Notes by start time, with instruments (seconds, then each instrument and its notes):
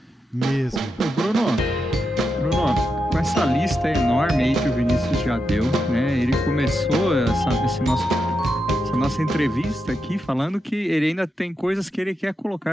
0.42 snare
0.76 snare
1.00 snare
1.17 snare
1.35 snare
1.47 snare
1.57 fingered electric bass F1, tonewheel organ F3 D#4 G#4 C5, grand piano G#3 D#4 F4 C5, vibraphone A#4, kick, crash
1.93 fingered electric bass G#1, vibraphone C5, kick, closed hi-hat
2.17 fingered electric bass C2, grand piano G#3 D#4 F4 C5, snare, closed hi-hat
2.51 fingered electric bass F2, grand piano G#3 D#4 F4 C5, vibraphone G#5, kick, closed hi-hat
2.66 snare
2.75 fingered electric bass C2, grand piano G#3 D#4 F4 C5, kick, closed hi-hat
3.11 fingered electric bass F2, kick, closed hi-hat
3.24 snare, closed hi-hat
3.35 fingered electric bass F2, grand piano G#3 D#4 F4 C5, vibraphone F5, snare, closed hi-hat
3.71 fingered electric bass F#1, kick, closed hi-hat
3.94 fingered electric bass F1, grand piano G#3 D#4 F4 D#5, vibraphone F5, kick, closed hi-hat
4.29 fingered electric bass D#2, vibraphone D#5, kick, closed hi-hat
4.53 fingered electric bass C2, grand piano G#3 D#4 F4 C5, snare, closed hi-hat
4.88 fingered electric bass F2, grand piano G#3 D#4 F4 C5, vibraphone D#5, kick, closed hi-hat
5.02 snare
5.13 fingered electric bass C2, grand piano G#3 D#4 F4 C5, vibraphone C5, kick, closed hi-hat
5.49 fingered electric bass F2, kick, closed hi-hat
5.61 snare, closed hi-hat
5.72 grand piano G#3 D#4 F4 C5, snare, closed hi-hat
6.07 fingered electric bass F#1, open hi-hat
6.22 closed hi-hat
6.31 fingered electric bass F1, grand piano G#3 C#4 F4 C5, tonewheel organ C#4 G#4, vibraphone A#4, kick, closed hi-hat
6.60 vibraphone C#5
6.67 fingered electric bass G#1, vibraphone C5, kick, closed hi-hat
6.91 fingered electric bass G#1, grand piano G#3 C#4 F4 C5, snare, closed hi-hat
7.25 fingered electric bass F2, grand piano G#3 C#4 F4 C5, vibraphone G#5, kick, closed hi-hat
7.41 vibraphone G5
7.49 fingered electric bass G#1, grand piano G#3 C#4 F4 C5, vibraphone G#5, kick, closed hi-hat
7.86 fingered electric bass F2, vibraphone A#5, kick, closed hi-hat
7.99 snare
8.10 fingered electric bass F2, grand piano G#3 C#4 F4 C5, snare, closed hi-hat
8.39 vibraphone C#6
8.44 fingered electric bass A1, vibraphone C6, kick, closed hi-hat
8.68 fingered electric bass G#1, tonewheel organ D#3 G#3 G4, grand piano G#3 D#4 G4 C5, kick, closed hi-hat
9.04 fingered electric bass G2, kick, closed hi-hat
9.26 fingered electric bass D#2, grand piano G#3 D#4 G4 C5, snare, closed hi-hat
9.63 fingered electric bass G#2, grand piano G#3 D#4 G4 C5, kick, closed hi-hat
9.88 fingered electric bass D#2, grand piano G#3 D#4 G4 C5, kick, closed hi-hat
10.06 fingered electric bass G#2
10.23 kick, closed hi-hat
10.35 fingered electric bass G#1, snare
10.46 grand piano G#3 D#4 G4 C5, snare, closed hi-hat
10.65 fingered electric bass G#1
10.81 fingered electric bass G#2, closed hi-hat
10.95 closed hi-hat